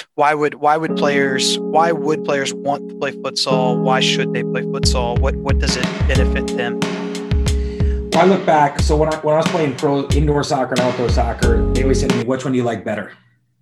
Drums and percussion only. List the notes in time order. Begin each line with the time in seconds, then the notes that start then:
4.83 kick
5.16 kick
5.49 kick
5.69 snare
5.83 snare
6.01 kick
6.15 kick, closed hi-hat
6.48 closed hi-hat
6.82 snare, closed hi-hat
7.15 closed hi-hat
7.31 kick
7.46 kick, closed hi-hat
7.80 kick
8.13 snare, closed hi-hat
8.79 kick, closed hi-hat
9.12 closed hi-hat
9.46 snare, closed hi-hat
9.79 closed hi-hat
10.10 kick, closed hi-hat
10.76 snare, closed hi-hat
11.09 kick
11.43 kick, closed hi-hat
11.75 closed hi-hat
12.10 snare, closed hi-hat